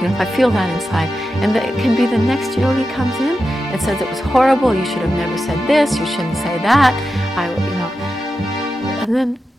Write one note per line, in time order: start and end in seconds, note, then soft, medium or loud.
0.08 0.47 G1 soft
0.08 0.17 G2 medium
0.08 3.24 A#3 medium
0.08 0.49 D4 medium
0.08 3.24 G4 medium
0.08 0.50 G4 soft
0.08 0.49 A#4 medium
0.50 0.58 G2 medium
0.50 0.89 D4 soft
0.50 0.92 G4 soft
0.50 0.90 A#4 soft
0.91 1.00 G2 medium
0.91 1.31 D4 soft
0.91 1.34 G4 soft
0.91 1.32 A#4 soft
1.32 1.41 G2 soft
1.32 1.74 D4 soft
1.32 1.75 G4 soft
1.32 1.74 A#4 soft
1.74 1.82 G2 medium
1.74 2.15 D4 soft
1.74 2.17 G4 medium
1.74 2.15 A#4 soft
2.16 2.24 G2 medium
2.16 2.56 D4 medium
2.16 2.58 G4 soft
2.16 2.56 A#4 soft
2.57 2.66 G2 medium
2.57 2.99 D4 soft
2.57 3.00 G4 soft
2.57 2.98 A#4 soft
2.99 3.07 G2 medium
2.99 3.39 D4 soft
2.99 3.41 G4 soft
2.99 3.40 A#4 medium
3.40 3.49 D2 medium
3.40 3.80 D2 soft
3.40 6.69 A3 medium
3.40 3.81 D4 medium
3.40 6.69 F4 medium
3.40 3.82 F4 medium
3.40 3.81 A4 soft
3.82 3.90 D2 soft
3.82 4.23 D4 medium
3.82 4.23 F4 soft
3.82 4.22 A4 soft
4.24 4.32 D2 medium
4.24 4.64 D4 soft
4.24 4.64 F4 soft
4.24 4.64 A4 soft
4.65 4.74 D2 medium
4.65 5.06 D4 soft
4.65 5.06 F4 soft
4.65 5.05 A4 soft
5.06 5.16 D2 medium
5.06 5.47 D4 medium
5.06 5.48 F4 soft
5.06 5.47 A4 soft
5.48 5.57 D2 soft
5.48 5.88 D4 soft
5.48 5.90 F4 soft
5.48 5.88 A4 soft
5.90 5.99 D2 medium
5.90 6.31 D4 soft
5.90 6.31 F4 medium
5.90 6.30 A4 medium
6.31 6.40 D2 medium
6.31 6.73 D4 medium
6.31 6.73 F4 soft
6.31 6.72 A4 soft
6.73 7.12 G1 medium
6.73 6.82 G2 medium
6.73 9.05 A#3 medium
6.73 9.05 D4 medium
6.73 7.14 D4 medium
6.73 7.14 G4 medium
6.73 7.13 A#4 medium
7.15 7.23 G2 soft
7.15 7.55 D4 soft
7.15 7.56 G4 soft
7.15 7.55 A#4 soft
7.56 7.66 G2 soft
7.56 7.97 D4 soft
7.56 7.98 G4 soft
7.56 7.97 A#4 soft
7.98 8.07 G2 medium
7.98 8.39 D4 soft
7.98 8.39 G4 soft
7.98 8.38 A#4 soft
8.40 8.48 G2 medium
8.40 8.80 D4 medium
8.40 8.80 G4 medium
8.40 8.80 A#4 soft
8.81 8.90 G2 soft
8.81 9.05 D4 soft
8.81 9.05 G4 soft
8.81 9.05 A#4 soft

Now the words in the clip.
You know, if I feel that inside, and it can be the next yogi comes in and says it was horrible. You should have never said this. You shouldn't say that. I, you know, and then,